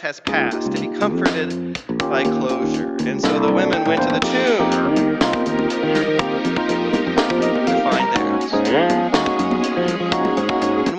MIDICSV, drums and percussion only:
0, 0, Header, 1, 2, 480
1, 0, Start_track
1, 0, Tempo, 492207
1, 269, Time_signature, 4, 2, 24, 8
1, 10674, End_track
2, 0, Start_track
2, 0, Title_t, "Drums"
2, 261, Note_on_c, 9, 42, 60
2, 263, Note_on_c, 9, 36, 80
2, 358, Note_off_c, 9, 42, 0
2, 360, Note_off_c, 9, 36, 0
2, 498, Note_on_c, 9, 42, 42
2, 595, Note_off_c, 9, 42, 0
2, 740, Note_on_c, 9, 42, 66
2, 838, Note_off_c, 9, 42, 0
2, 981, Note_on_c, 9, 42, 51
2, 1079, Note_off_c, 9, 42, 0
2, 1223, Note_on_c, 9, 42, 71
2, 1225, Note_on_c, 9, 38, 96
2, 1320, Note_off_c, 9, 42, 0
2, 1322, Note_off_c, 9, 38, 0
2, 1463, Note_on_c, 9, 42, 54
2, 1561, Note_off_c, 9, 42, 0
2, 1705, Note_on_c, 9, 42, 63
2, 1707, Note_on_c, 9, 36, 60
2, 1803, Note_off_c, 9, 42, 0
2, 1805, Note_off_c, 9, 36, 0
2, 1946, Note_on_c, 9, 42, 52
2, 1948, Note_on_c, 9, 36, 84
2, 2044, Note_off_c, 9, 42, 0
2, 2045, Note_off_c, 9, 36, 0
2, 2187, Note_on_c, 9, 42, 56
2, 2285, Note_off_c, 9, 42, 0
2, 2428, Note_on_c, 9, 42, 46
2, 2525, Note_off_c, 9, 42, 0
2, 2670, Note_on_c, 9, 42, 64
2, 2767, Note_off_c, 9, 42, 0
2, 2912, Note_on_c, 9, 42, 52
2, 3009, Note_off_c, 9, 42, 0
2, 3157, Note_on_c, 9, 38, 46
2, 3254, Note_off_c, 9, 38, 0
2, 3394, Note_on_c, 9, 48, 53
2, 3491, Note_off_c, 9, 48, 0
2, 3636, Note_on_c, 9, 36, 67
2, 3638, Note_on_c, 9, 47, 66
2, 3733, Note_off_c, 9, 36, 0
2, 3735, Note_off_c, 9, 47, 0
2, 3760, Note_on_c, 9, 45, 67
2, 3858, Note_off_c, 9, 45, 0
2, 3873, Note_on_c, 9, 43, 73
2, 3971, Note_off_c, 9, 43, 0
2, 3996, Note_on_c, 9, 43, 69
2, 4094, Note_off_c, 9, 43, 0
2, 4114, Note_on_c, 9, 49, 86
2, 4116, Note_on_c, 9, 36, 102
2, 4212, Note_off_c, 9, 49, 0
2, 4213, Note_off_c, 9, 36, 0
2, 4356, Note_on_c, 9, 42, 54
2, 4453, Note_off_c, 9, 42, 0
2, 4597, Note_on_c, 9, 42, 80
2, 4695, Note_off_c, 9, 42, 0
2, 4837, Note_on_c, 9, 42, 66
2, 4845, Note_on_c, 9, 63, 75
2, 4845, Note_on_c, 9, 64, 71
2, 4935, Note_off_c, 9, 42, 0
2, 4942, Note_off_c, 9, 63, 0
2, 4942, Note_off_c, 9, 64, 0
2, 5078, Note_on_c, 9, 42, 80
2, 5080, Note_on_c, 9, 38, 106
2, 5176, Note_off_c, 9, 42, 0
2, 5178, Note_off_c, 9, 38, 0
2, 5201, Note_on_c, 9, 36, 86
2, 5204, Note_on_c, 9, 63, 68
2, 5298, Note_off_c, 9, 36, 0
2, 5301, Note_off_c, 9, 63, 0
2, 5321, Note_on_c, 9, 42, 54
2, 5418, Note_off_c, 9, 42, 0
2, 5448, Note_on_c, 9, 63, 68
2, 5546, Note_off_c, 9, 63, 0
2, 5558, Note_on_c, 9, 42, 75
2, 5655, Note_off_c, 9, 42, 0
2, 5801, Note_on_c, 9, 42, 54
2, 5803, Note_on_c, 9, 38, 27
2, 5803, Note_on_c, 9, 64, 69
2, 5898, Note_off_c, 9, 42, 0
2, 5900, Note_off_c, 9, 38, 0
2, 5900, Note_off_c, 9, 64, 0
2, 6040, Note_on_c, 9, 36, 101
2, 6040, Note_on_c, 9, 42, 68
2, 6137, Note_off_c, 9, 36, 0
2, 6137, Note_off_c, 9, 42, 0
2, 6284, Note_on_c, 9, 42, 57
2, 6381, Note_off_c, 9, 42, 0
2, 6401, Note_on_c, 9, 36, 66
2, 6499, Note_off_c, 9, 36, 0
2, 6522, Note_on_c, 9, 42, 76
2, 6620, Note_off_c, 9, 42, 0
2, 6761, Note_on_c, 9, 63, 77
2, 6761, Note_on_c, 9, 64, 68
2, 6764, Note_on_c, 9, 42, 55
2, 6858, Note_off_c, 9, 63, 0
2, 6858, Note_off_c, 9, 64, 0
2, 6861, Note_off_c, 9, 42, 0
2, 6997, Note_on_c, 9, 42, 71
2, 6999, Note_on_c, 9, 38, 104
2, 7095, Note_off_c, 9, 42, 0
2, 7097, Note_off_c, 9, 38, 0
2, 7120, Note_on_c, 9, 36, 77
2, 7123, Note_on_c, 9, 63, 66
2, 7218, Note_off_c, 9, 36, 0
2, 7221, Note_off_c, 9, 63, 0
2, 7234, Note_on_c, 9, 42, 59
2, 7331, Note_off_c, 9, 42, 0
2, 7365, Note_on_c, 9, 63, 68
2, 7463, Note_off_c, 9, 63, 0
2, 7478, Note_on_c, 9, 42, 65
2, 7575, Note_off_c, 9, 42, 0
2, 7719, Note_on_c, 9, 42, 51
2, 7720, Note_on_c, 9, 64, 68
2, 7721, Note_on_c, 9, 38, 30
2, 7817, Note_off_c, 9, 42, 0
2, 7817, Note_off_c, 9, 64, 0
2, 7819, Note_off_c, 9, 38, 0
2, 7955, Note_on_c, 9, 36, 99
2, 7955, Note_on_c, 9, 42, 67
2, 8053, Note_off_c, 9, 36, 0
2, 8053, Note_off_c, 9, 42, 0
2, 8199, Note_on_c, 9, 42, 54
2, 8297, Note_off_c, 9, 42, 0
2, 8434, Note_on_c, 9, 42, 76
2, 8532, Note_off_c, 9, 42, 0
2, 8673, Note_on_c, 9, 42, 64
2, 8677, Note_on_c, 9, 63, 71
2, 8677, Note_on_c, 9, 64, 72
2, 8770, Note_off_c, 9, 42, 0
2, 8774, Note_off_c, 9, 63, 0
2, 8774, Note_off_c, 9, 64, 0
2, 8911, Note_on_c, 9, 42, 81
2, 8913, Note_on_c, 9, 38, 109
2, 9008, Note_off_c, 9, 42, 0
2, 9010, Note_off_c, 9, 38, 0
2, 9033, Note_on_c, 9, 36, 80
2, 9039, Note_on_c, 9, 63, 67
2, 9131, Note_off_c, 9, 36, 0
2, 9137, Note_off_c, 9, 63, 0
2, 9154, Note_on_c, 9, 42, 64
2, 9252, Note_off_c, 9, 42, 0
2, 9276, Note_on_c, 9, 63, 68
2, 9374, Note_off_c, 9, 63, 0
2, 9395, Note_on_c, 9, 42, 80
2, 9492, Note_off_c, 9, 42, 0
2, 9633, Note_on_c, 9, 42, 62
2, 9634, Note_on_c, 9, 64, 64
2, 9731, Note_off_c, 9, 42, 0
2, 9732, Note_off_c, 9, 64, 0
2, 9869, Note_on_c, 9, 36, 91
2, 9871, Note_on_c, 9, 42, 77
2, 9966, Note_off_c, 9, 36, 0
2, 9968, Note_off_c, 9, 42, 0
2, 9995, Note_on_c, 9, 64, 66
2, 10092, Note_off_c, 9, 64, 0
2, 10111, Note_on_c, 9, 42, 54
2, 10208, Note_off_c, 9, 42, 0
2, 10230, Note_on_c, 9, 36, 75
2, 10327, Note_off_c, 9, 36, 0
2, 10351, Note_on_c, 9, 42, 82
2, 10449, Note_off_c, 9, 42, 0
2, 10590, Note_on_c, 9, 42, 63
2, 10594, Note_on_c, 9, 63, 74
2, 10594, Note_on_c, 9, 64, 74
2, 10674, Note_off_c, 9, 42, 0
2, 10674, Note_off_c, 9, 63, 0
2, 10674, Note_off_c, 9, 64, 0
2, 10674, End_track
0, 0, End_of_file